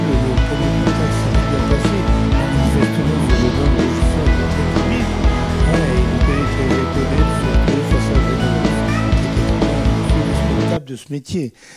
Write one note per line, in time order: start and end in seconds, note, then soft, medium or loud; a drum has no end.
0.00 0.35 A2 loud
0.00 0.36 E3 medium
0.00 0.37 E3 medium
0.00 0.14 A3 medium
0.00 0.38 A3 loud
0.00 0.13 C#4 medium
0.00 0.11 E4 medium
0.00 0.38 C#5 medium
0.12 0.34 A1 medium
0.12 0.36 A3 medium
0.12 0.37 C#4 medium
0.12 0.38 E4 medium
0.12 kick medium
0.12 open hi-hat medium
0.35 0.58 A1 medium
0.35 0.85 A2 medium
0.35 0.83 E3 loud
0.35 0.61 A3 medium
0.35 0.61 C#4 loud
0.35 0.59 E4 loud
0.35 0.88 B4 medium
0.35 kick loud
0.35 open hi-hat medium
0.60 0.83 A1 medium
0.60 0.83 A3 medium
0.60 0.84 C#4 medium
0.60 0.85 E4 medium
0.60 open hi-hat medium
0.83 1.06 A1 medium
0.83 1.32 E3 medium
0.83 1.10 A3 medium
0.83 1.09 C#4 medium
0.83 1.07 E4 medium
0.83 1.33 A4 medium
0.83 snare loud
0.83 open hi-hat medium
1.08 1.31 A1 medium
1.08 1.32 A3 medium
1.08 1.33 C#4 medium
1.08 1.35 E4 medium
1.08 open hi-hat medium
1.32 1.55 A1 medium
1.32 1.82 A2 medium
1.32 1.80 E3 loud
1.32 1.58 A3 medium
1.32 1.57 C#4 loud
1.32 1.56 E4 loud
1.32 1.72 A4 medium
1.32 kick loud
1.32 open hi-hat medium
1.56 1.80 A1 medium
1.56 1.81 A3 medium
1.56 1.83 C#4 medium
1.56 1.84 E4 medium
1.56 kick medium
1.56 open hi-hat medium
1.71 1.84 C#5 medium
1.71 kick medium
1.81 2.04 A1 medium
1.81 2.31 E3 medium
1.81 2.07 A3 medium
1.81 2.06 C#4 medium
1.81 2.05 E4 medium
1.81 2.33 A4 medium
1.81 snare loud
1.81 open hi-hat medium
2.05 2.29 A1 medium
2.05 2.30 A3 medium
2.05 2.32 C#4 medium
2.05 2.33 E4 medium
2.05 kick medium
2.05 open hi-hat medium
2.30 2.53 A1 medium
2.30 2.79 A2 medium
2.30 2.78 E3 medium
2.30 2.56 A3 medium
2.30 2.56 C#4 loud
2.30 2.54 E4 loud
2.30 2.80 B4 medium
2.30 kick loud
2.30 open hi-hat medium
2.54 2.76 C#2 medium
2.54 2.79 A3 medium
2.54 2.81 C#4 medium
2.54 2.81 E4 medium
2.54 open hi-hat medium
2.78 3.00 A2 medium
2.78 3.27 E3 medium
2.78 3.05 A3 medium
2.78 3.05 C#4 medium
2.78 3.03 E4 medium
2.78 3.14 C#5 medium
2.78 snare loud
2.78 open hi-hat medium
3.03 3.25 D#2 medium
3.03 3.28 A3 medium
3.03 3.29 C#4 medium
3.03 3.29 E4 medium
3.03 open hi-hat medium
3.27 3.50 E1 medium
3.27 5.21 E2 medium
3.27 4.25 E2 medium
3.27 3.77 B2 medium
3.27 4.25 B2 medium
3.27 3.74 E3 loud
3.27 3.54 G#3 loud
3.27 3.53 B3 loud
3.27 3.51 E4 loud
3.27 4.27 C#5 medium
3.27 kick loud
3.27 crash loud
3.52 3.74 E1 medium
3.52 3.75 E3 medium
3.52 3.75 G#3 medium
3.52 3.77 B3 medium
3.52 3.78 E4 medium
3.52 open hi-hat medium
3.66 kick medium
3.75 3.97 E2 medium
3.75 4.24 E3 medium
3.75 4.04 G#3 medium
3.75 4.02 B3 medium
3.75 4.00 E4 medium
3.75 open hi-hat medium
3.79 snare loud
4.01 4.23 E1 medium
4.01 4.24 G#3 medium
4.01 4.26 B3 medium
4.01 4.27 E4 medium
4.01 kick medium
4.01 open hi-hat medium
4.24 4.47 E1 medium
4.24 5.21 E2 medium
4.24 5.22 B2 medium
4.24 4.73 E3 loud
4.24 4.50 G#3 medium
4.24 4.50 B3 loud
4.24 4.48 E4 loud
4.24 4.77 B4 medium
4.24 kick loud
4.24 open hi-hat medium
4.49 4.71 E1 medium
4.49 4.72 E3 medium
4.49 4.73 G#3 medium
4.49 4.75 B3 medium
4.49 4.76 E4 medium
4.49 open hi-hat medium
4.73 4.95 E1 medium
4.73 5.21 E3 medium
4.73 5.00 G#3 medium
4.73 5.00 B3 medium
4.73 4.98 E4 medium
4.73 snare loud
4.73 open hi-hat medium
4.78 5.25 G#4 medium
4.99 5.20 E1 medium
4.99 5.23 E3 medium
4.99 5.21 G#3 medium
4.99 5.23 B3 medium
4.99 5.24 E4 medium
4.99 open hi-hat medium
5.21 5.45 E1 loud
5.21 5.71 E2 medium
5.21 6.18 E2 medium
5.21 5.71 B2 medium
5.21 6.19 B2 medium
5.21 5.70 E3 medium
5.21 5.49 G#3 loud
5.21 5.48 B3 loud
5.21 5.47 E4 loud
5.21 kick loud
5.21 open hi-hat medium
5.27 5.62 G#4 medium
5.47 5.68 E1 medium
5.47 5.70 E3 medium
5.47 5.70 G#3 medium
5.47 5.73 B3 medium
5.47 5.73 E4 medium
5.47 open hi-hat medium
5.60 5.73 B4 medium
5.60 kick medium
5.70 5.93 E1 medium
5.70 6.18 E3 medium
5.70 5.96 G#3 medium
5.70 5.96 B3 medium
5.70 5.95 E4 medium
5.70 6.23 C#5 loud
5.70 snare loud
5.70 open hi-hat medium
5.95 6.18 E1 medium
5.95 6.19 G#3 medium
5.95 6.21 B3 medium
5.95 6.21 E4 medium
5.95 kick medium
5.95 open hi-hat medium
6.19 6.42 E1 medium
6.19 7.15 E2 medium
6.19 7.16 B2 medium
6.19 6.69 E3 medium
6.19 6.47 G#3 medium
6.19 6.46 B3 medium
6.19 6.45 E4 loud
6.19 kick loud
6.19 open hi-hat medium
6.23 6.70 E5 loud
6.44 6.65 G#1 medium
6.44 6.67 E3 medium
6.44 6.69 G#3 medium
6.44 6.70 B3 medium
6.44 6.71 E4 medium
6.44 open hi-hat medium
6.69 6.90 E2 medium
6.69 7.17 E3 medium
6.69 6.94 G#3 medium
6.69 6.94 B3 medium
6.69 6.92 E4 medium
6.69 7.04 E5 loud
6.69 snare loud
6.69 open hi-hat medium
6.93 7.14 E1 medium
6.93 7.16 E3 medium
6.93 7.17 G#3 medium
6.93 7.18 B3 medium
6.93 7.19 E4 medium
6.93 open hi-hat medium
7.16 7.39 A1 medium
7.16 8.14 A2 medium
7.16 7.66 E3 medium
7.16 7.44 A3 loud
7.16 7.43 C#4 loud
7.16 7.41 E4 loud
7.16 7.43 A4 loud
7.16 kick loud
7.16 open hi-hat medium
7.41 7.63 A1 medium
7.41 7.67 A3 medium
7.41 7.67 C#4 medium
7.41 7.68 E4 medium
7.41 7.93 B4 loud
7.41 open hi-hat soft
7.54 kick medium
7.66 7.88 A2 medium
7.66 8.14 E3 medium
7.66 7.93 A3 medium
7.66 7.92 C#4 medium
7.66 7.90 E4 medium
7.66 snare loud
7.66 open hi-hat medium
7.90 8.12 A1 medium
7.90 8.15 A3 medium
7.90 8.16 C#4 medium
7.90 8.17 E4 medium
7.90 8.16 C#5 medium
7.90 kick medium
7.90 open hi-hat medium
8.14 8.36 A1 medium
8.14 8.63 A2 medium
8.14 8.63 E3 medium
8.14 8.40 A3 loud
8.14 8.40 C#4 loud
8.14 8.38 E4 loud
8.14 8.40 E5 loud
8.14 kick loud
8.14 open hi-hat medium
8.38 8.61 A1 medium
8.38 8.63 A3 medium
8.38 8.65 C#4 medium
8.38 8.65 E4 medium
8.38 8.64 F#5 loud
8.38 open hi-hat medium
8.63 8.84 A1 medium
8.63 9.12 E3 medium
8.63 8.89 A3 medium
8.63 8.88 C#4 medium
8.63 8.86 E4 medium
8.63 8.88 B4 medium
8.63 snare loud
8.63 open hi-hat medium
8.87 9.09 A1 medium
8.87 9.12 A3 medium
8.87 9.13 C#4 medium
8.87 9.13 E4 medium
8.87 9.97 E5 medium
8.87 open hi-hat medium
9.11 9.33 A1 medium
9.11 9.60 A2 medium
9.11 9.59 E3 loud
9.11 9.37 A3 medium
9.11 9.35 C#4 loud
9.11 9.33 E4 loud
9.11 kick loud
9.11 open hi-hat medium
9.35 9.57 A1 medium
9.35 9.60 A3 medium
9.35 9.61 C#4 medium
9.35 9.62 E4 medium
9.35 kick medium
9.35 open hi-hat medium
9.49 kick medium
9.60 9.81 A1 medium
9.60 10.07 E3 medium
9.60 9.86 A3 medium
9.60 9.84 C#4 medium
9.60 9.83 E4 medium
9.60 snare loud
9.60 open hi-hat medium
9.84 10.06 A1 medium
9.84 10.08 A3 medium
9.84 10.08 C#4 medium
9.84 10.10 E4 medium
9.84 kick medium
9.84 open hi-hat medium
9.97 10.54 D5 medium
10.08 10.30 A1 medium
10.08 10.57 A2 medium
10.08 10.55 E3 loud
10.08 10.34 A3 medium
10.08 10.33 C#4 loud
10.08 10.31 E4 loud
10.08 kick loud
10.08 open hi-hat medium
10.32 10.54 C#2 medium
10.32 10.57 A3 medium
10.32 10.57 C#4 medium
10.32 10.58 E4 medium
10.32 open hi-hat medium
10.56 10.77 A2 medium
10.56 10.77 E3 medium
10.56 10.77 A3 medium
10.56 10.77 C#4 medium
10.56 10.77 E4 medium
10.56 snare medium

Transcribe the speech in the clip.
Le, le- le premier contact s'est très bien passé. Mais manifestement, ce jeune homme rougissant était très timide. hein, et il était très étonné de se retrouver face à Bruno Guadix, qui était quand même un monsieur respectable de ce métier.